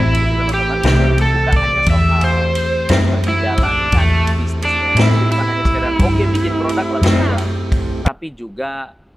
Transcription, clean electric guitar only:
0.85 1.06 A2 soft
0.85 1.06 G3 medium
0.85 1.05 C4 medium
0.85 1.05 E4 medium
2.90 3.11 A2 medium
2.90 3.11 G3 medium
2.90 3.11 C4 medium
2.90 3.11 E4 medium
4.97 5.18 A2 soft
4.97 5.18 G3 medium
4.97 5.18 C4 medium
4.97 5.18 E4 medium
7.04 7.25 A2 medium
7.04 7.25 G3 medium
7.04 7.24 C4 medium
7.04 7.24 E4 medium

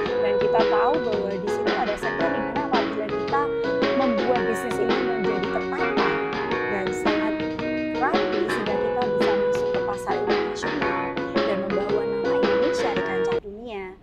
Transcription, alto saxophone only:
0.08 1.68 B4 loud
3.11 3.33 G#4 medium
3.31 3.67 A#4 medium
3.65 3.85 B4 medium
3.84 4.21 C#5 loud
4.20 5.80 F#4 loud
5.80 5.84 F#4 medium
5.89 5.97 G#4 medium
5.99 6.48 G#4 medium
6.51 7.01 F#4 medium
7.06 7.55 D#4 medium
7.61 8.01 D#4 medium
8.05 8.12 F#4 medium
8.14 8.54 F#4 medium
8.59 8.68 G#4 medium
8.67 10.28 B4 medium
11.72 11.93 G#4 medium
11.91 12.28 A#4 medium
12.26 12.44 B4 loud
12.46 12.83 B4 loud
12.81 13.39 A#4 medium

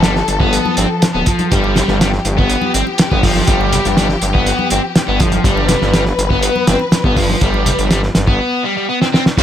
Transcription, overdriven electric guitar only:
0.04 0.14 G3 medium
0.41 0.76 B3 loud
0.78 0.88 C4 medium
1.15 1.26 B3 medium
1.27 1.50 F3 medium
1.51 1.99 G3 medium
2.01 2.11 G3 medium
2.38 2.73 B3 loud
2.75 2.84 C4 medium
3.11 3.23 B3 medium
3.24 3.47 F3 medium
3.48 3.96 G3 loud
3.97 4.07 G3 medium
4.34 4.70 B3 loud
4.71 4.81 C4 medium
5.08 5.20 B3 medium
5.20 5.44 F3 medium
5.45 5.93 G3 loud
5.94 6.04 G3 medium
6.31 6.67 B3 loud
6.68 6.78 C4 medium
7.05 7.16 B3 medium
7.17 7.40 F3 medium
7.41 7.89 G3 loud
7.91 8.01 G3 medium
8.28 8.63 B3 loud
8.64 8.74 G3 loud
8.77 8.87 G3 medium
8.89 8.99 B3 medium
9.01 9.07 C4 medium
9.13 9.23 C4 loud
9.38 9.42 G3 medium

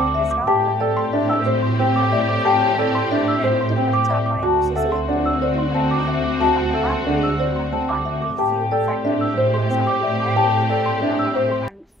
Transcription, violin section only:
0.00 0.26 C4 medium
0.00 0.26 F#4 medium
0.48 4.23 C4 medium
0.48 4.23 G4 medium
4.43 8.18 C4 medium
4.43 8.18 F#4 medium
8.39 11.68 C4 medium
8.39 11.68 G4 medium

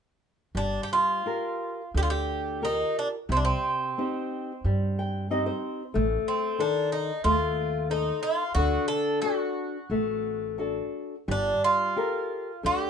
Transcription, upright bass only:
0.55 0.77 G1 medium
1.94 2.82 D2 medium
3.29 3.51 C2 medium
4.64 5.49 G2 medium
5.95 6.16 A1 medium
7.25 8.10 D#2 medium
8.55 8.77 D2 medium
9.90 10.80 A1 medium
11.28 11.51 G1 medium
12.64 12.90 D2 medium

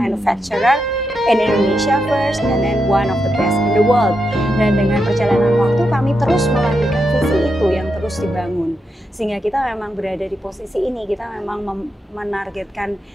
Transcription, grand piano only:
1.46 2.39 G#2 medium
1.46 2.28 G#3 medium
1.46 2.29 D#4 medium
1.46 2.29 G4 medium
1.46 2.29 C5 medium
2.42 3.35 C3 medium
2.42 3.24 A#3 medium
2.42 3.24 E4 soft
2.42 3.25 G4 soft
2.42 3.25 C5 medium
3.38 4.31 G#2 medium
3.38 4.20 G#3 medium
3.38 4.20 D#4 medium
3.38 4.21 F4 medium
3.38 4.21 C5 medium
4.34 5.16 G#3 medium
4.34 5.17 D#4 soft
4.34 5.16 F4 medium
4.34 5.17 C5 medium
5.30 6.22 A#2 medium
5.30 6.12 G#3 medium
5.30 6.12 D4 medium
5.30 6.12 F4 medium
5.30 6.12 A#4 medium
6.26 7.08 G#3 medium
6.26 7.08 D4 medium
6.26 7.08 F4 medium
6.26 7.08 A#4 medium
7.21 8.13 D#3 medium
7.21 8.03 G3 medium
7.21 8.03 C#4 medium
7.21 8.03 D#4 medium
7.21 8.03 A#4 medium
8.17 8.99 G3 medium
8.17 8.99 C#4 medium
8.17 8.99 D#4 medium
8.17 9.00 A#4 medium

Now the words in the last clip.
manufacturer in Indonesia first and then one of the best in the world. Hmm. Dan dengan perjalanan waktu kami terus melanjutkan visi itu yang terus dibangun. Sehingga kita memang berada di posisi ini, kita memang mem- menargetkan